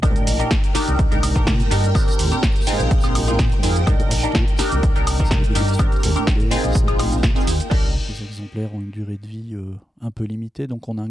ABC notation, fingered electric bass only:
X:1
M:4/4
L:1/16
Q:1/4=125
K:Cm
V:1 name="Fingered electric bass" clef=bass
C,, z B,,, z4 C,, C,, C,,3 C, z G,, z | A,,, z E,, z4 B,,, B,,, B,,,3 B,, z F,, z | C,, z B,,, z4 C,, C,, C,,3 C, z G,, z | A,,, z E,, z4 B,,, B,,, B,,,3 B,, z E,, z |
C,,2 z12 z2 |]